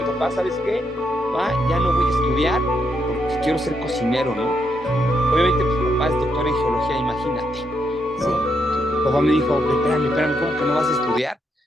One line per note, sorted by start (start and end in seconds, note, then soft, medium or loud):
0.00 1.44 A1 medium
0.00 8.17 B3 medium
0.00 8.17 C#4 medium
0.00 1.43 A4 medium
0.00 0.37 C#5 medium
0.00 0.67 C#6 medium
0.49 0.86 B4 medium
0.97 1.35 A4 medium
0.97 1.23 A5 medium
0.97 1.68 C#6 medium
1.22 1.49 B5 medium
1.46 4.82 B1 medium
1.46 8.17 D4 medium
1.46 1.65 C#5 medium
1.46 1.74 C#6 loud
1.70 1.89 B4 medium
1.70 2.22 D6 loud
1.94 2.13 A4 medium
2.18 2.38 A4 medium
2.18 2.66 C#6 loud
2.42 2.62 F#4 medium
2.67 2.86 B4 medium
2.67 2.73 A5 loud
2.92 3.11 A4 medium
2.92 2.98 G5 medium
3.16 3.35 A4 medium
3.16 3.63 F#5 loud
3.41 3.78 C#5 medium
3.70 3.94 E5 medium
3.89 4.25 B4 medium
3.89 4.15 F#5 loud
4.15 4.21 B5 medium
4.37 4.74 A4 medium
4.37 4.64 A5 medium
4.37 6.23 E6 medium
4.63 4.88 B5 medium
4.85 8.17 B1 medium
4.85 5.03 C#5 medium
4.85 5.12 C#6 loud
5.09 5.27 B4 medium
5.09 5.60 D6 loud
5.33 5.52 A4 medium
5.56 5.75 A4 medium
5.56 6.06 C#6 loud
5.81 5.99 F#4 medium
6.05 6.24 B4 medium
6.05 6.33 A5 medium
6.29 6.47 A4 medium
6.29 6.57 B5 loud
6.29 8.16 C#6 medium
6.53 6.71 A4 medium
6.53 7.47 A5 loud
6.77 7.13 C#5 medium
7.24 7.61 B4 medium
7.72 8.09 A4 medium
7.72 7.98 B5 medium
7.97 8.22 C#6 medium
8.20 11.18 D2 medium
8.20 11.18 D3 medium
8.20 11.18 B3 medium
8.20 11.18 F#4 loud
8.20 8.39 C#5 medium
8.20 8.47 D6 loud
8.45 8.63 B4 medium
8.45 8.94 E6 loud
8.69 8.87 A4 medium
8.92 9.11 A4 medium
8.92 9.42 D6 loud
9.17 9.35 F#4 medium
9.40 9.58 B4 medium
9.40 9.66 C#6 loud
9.64 9.82 A4 loud
9.64 11.18 B5 medium
9.64 9.90 D6 loud
9.88 10.06 A4 loud
9.88 10.13 E6 loud
10.11 10.48 C#5 medium
10.11 10.58 F#6 loud
10.59 10.96 B4 loud
10.59 11.18 C#6 medium
10.59 11.09 E6 loud
11.07 11.18 A4 medium
11.07 11.18 A5 loud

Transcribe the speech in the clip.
mi papá, ¿sabes qué? Va, ya no voy a estudiar porque quiero ser cocinero, ¿no? Obviamente, pues mi papá es doctor en geología, imagínate, ¿no? papá me dijo, espérame, espérame, ¿cómo que no vas a estudiar?